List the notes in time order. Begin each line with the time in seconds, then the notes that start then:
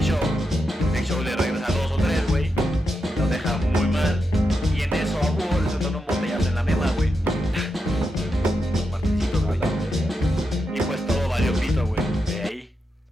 Already playing: F1 D#3 G#3 C4
0.08 closed hi-hat, high conga
0.21 G#1 C3 D#3 G#3 C4, snare, closed hi-hat, high conga
0.38 snare, closed hi-hat, shekere
0.51 D#2 F3, closed hi-hat, shekere
0.68 snare
0.80 F1 D#3 G#3 C4, kick, open hi-hat, low conga, shekere
0.96 C2, closed hi-hat, high conga, shekere
1.10 F3, closed hi-hat, shekere
1.25 G#3 C4, high conga
1.39 D#3 G#3 C4, snare, closed hi-hat, high conga, shekere
1.55 closed hi-hat, shekere
1.68 F1 F3, snare, closed hi-hat, high conga, shekere
1.85 closed hi-hat
1.98 F2 D#3 G#3 C4, kick, open hi-hat, low conga, shekere
2.14 kick, snare, high conga, shekere
2.28 F1 D#3, kick, closed hi-hat, shekere
2.44 closed hi-hat
2.57 G#1 C3 D#3 C4, snare, closed hi-hat, high conga, low conga
2.74 kick, closed hi-hat, shekere
2.86 F3, closed hi-hat, shekere
3.03 muted fingered electric bass stroke, snare, closed hi-hat, high conga
3.16 C2 D#3 G#3 C4, kick, open hi-hat, low conga, shekere
3.31 snare, closed hi-hat, high conga, shekere
3.44 G#1 F3, snare, closed hi-hat, shekere
3.60 F1 G#3 C4, kick, closed hi-hat, high conga
3.74 D#3 G#3 C4, closed hi-hat, high conga, shekere
3.91 G#3 C4, snare, closed hi-hat, shekere
4.03 F3, closed hi-hat, high conga, low conga, shekere
4.21 closed hi-hat
4.32 D#3 G#3 C4, kick, closed hi-hat, low conga, shekere
4.50 kick, snare, closed hi-hat, high conga, shekere
4.62 F1 D#3, kick, snare, closed hi-hat, shekere
4.80 closed hi-hat
4.92 G#1 G#3 C4, snare, closed hi-hat, high conga
5.09 snare, closed hi-hat, shekere
5.21 D#2 F3, closed hi-hat, shekere
5.38 snare
5.51 F1 D#3 G#3, muted clean electric guitar stroke, kick, snare, open hi-hat, low conga, shekere
5.66 C2, closed hi-hat, high conga, shekere
5.81 F3, closed hi-hat, shekere
6.09 D#3 G#3 C4, snare, closed hi-hat, high conga, shekere
6.26 G#3 C4, snare, closed hi-hat, shekere
6.38 F1 F3, closed hi-hat, high conga, shekere
6.55 closed hi-hat
6.68 F2 D#3 G#3 C4, kick, open hi-hat, low conga, shekere
6.84 kick, snare, high conga, shekere
6.98 F1 D#3, kick, closed hi-hat, shekere
7.14 closed hi-hat
7.26 G#1 C3 D#3 G#3 C4, snare, closed hi-hat, high conga
7.44 kick, snare, closed hi-hat, shekere
7.56 F3, closed hi-hat, shekere
7.72 muted fingered electric bass stroke, snare, closed hi-hat
7.86 C2 D#3 G#3 C4, kick, snare, open hi-hat, low conga, shekere
8.01 closed hi-hat, high conga, shekere
8.15 G#1 F3, snare, closed hi-hat, shekere
8.32 F1 G#3 C4, kick, snare, closed hi-hat
8.44 D#3 G#3 C4, closed hi-hat, high conga, shekere
8.61 G#3 C4, closed hi-hat, shekere
8.74 F3, closed hi-hat, high conga, shekere
8.92 closed hi-hat
9.03 G#3, kick, closed hi-hat, low conga, shekere
9.20 kick, snare, closed hi-hat, shekere
9.33 F1 D#3, kick, closed hi-hat, shekere
9.49 closed hi-hat, high conga
9.62 G#1 C3 D#3 G#3 C4, snare, closed hi-hat, high conga, low conga
9.79 snare, closed hi-hat, shekere
9.91 D#2 F3, closed hi-hat, shekere
10.09 snare
10.21 F1 D#3 C4, kick, snare, open hi-hat, low conga, shekere
10.36 C2, snare, closed hi-hat, high conga, shekere
10.51 F3, closed hi-hat, shekere
10.67 G#3 C4
10.80 D#3 G#3 C4, closed hi-hat, high conga, shekere
10.96 G#3 C4, closed hi-hat, shekere
11.09 F1 F3, closed hi-hat, high conga, shekere
11.26 closed hi-hat
11.38 F2 G#3 C4, kick, snare, open hi-hat, low conga, shekere
11.54 kick, snare, shekere
11.68 F1 D#3, kick, closed hi-hat, shekere
11.85 closed hi-hat
11.97 G#1 C3 D#3 G#3 C4, snare, closed hi-hat, high conga, low conga
12.13 kick, snare, closed hi-hat, shekere
12.27 F3, closed hi-hat, shekere
12.42 muted fingered electric bass stroke, snare, closed hi-hat